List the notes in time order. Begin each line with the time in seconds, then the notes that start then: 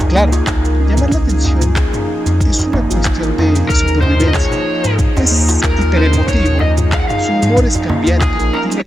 Already playing: F3 A#3 D#4 F4 G#4
0.00 C#2 D#4, darbuka tek, darbuka dum, cabasa
0.15 A#3, darbuka ka
0.32 F4, darbuka ka, darbuka tek, cabasa
0.47 C#2 D#4, kick, clap, cabasa
0.64 A#4, cabasa
0.79 C#4
0.97 C#4, mid tom, darbuka ka, cabasa
1.11 C#2 D#4, kick, cabasa
1.29 D#4, cabasa
1.44 D#4, darbuka tek, darbuka dum
1.61 F4, mid tom, cabasa
1.76 G#4, kick, clap, cabasa
1.93 D#4, mid tom, darbuka tek, cabasa
2.08 D#4
2.26 F2 D#4, darbuka ka, cabasa
2.40 D#4, kick, cabasa
2.58 D#4, darbuka dum, cabasa
2.73 G#1 A#3, darbuka tek, darbuka dum
2.90 G#1 F4, cabasa
3.05 D#4, kick, clap, cabasa
3.22 A#4, cabasa
3.37 F2 C#4, darbuka tek
3.55 C#4, cabasa
3.69 D#2 A#4, kick, cabasa
3.87 D#4, cabasa
4.01 C5, darbuka tek, darbuka dum
4.20 F4, mid tom, cabasa
4.28 D#5
4.34 G#4 C#5, kick, clap, cabasa
4.52 D#4, darbuka tek, cabasa
4.67 D#4
4.84 G#2, darbuka ka, cabasa
4.99 D#4, kick, cabasa
5.16 D#2 D#4, darbuka tek, darbuka dum, cabasa
5.31 A#3, darbuka ka
5.48 F4, darbuka ka, darbuka tek, cabasa
5.63 D#2 D#4 A#4, kick, clap, cabasa
5.81 A#4, cabasa
5.96 C#4 C5
6.13 C#4, mid tom, darbuka ka, cabasa
6.28 D#2 D#4 C#5, kick, cabasa
6.45 D#4, cabasa
6.59 D#4 D#5, darbuka tek, darbuka dum
6.77 F4, mid tom, cabasa
6.92 G#4 F5, kick, clap, cabasa
7.00 F#5
7.08 D#4 F5, mid tom, darbuka tek, cabasa
7.25 D#4
7.42 G#2 D#4, darbuka ka, cabasa
7.57 kick, cabasa
7.75 D#4, darbuka dum, cabasa
7.89 A#3, darbuka tek, darbuka dum
8.07 D#2 F4, cabasa
8.21 D#4 G#4, kick, clap, cabasa
8.39 A#1 A#4, cabasa
8.53 C#4 A#4, darbuka tek
8.71 C#4, cabasa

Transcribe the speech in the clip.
claro. Llamar la atención es una cuestión de supervivencia. Es hiperemotivo, su humor es cambiante y le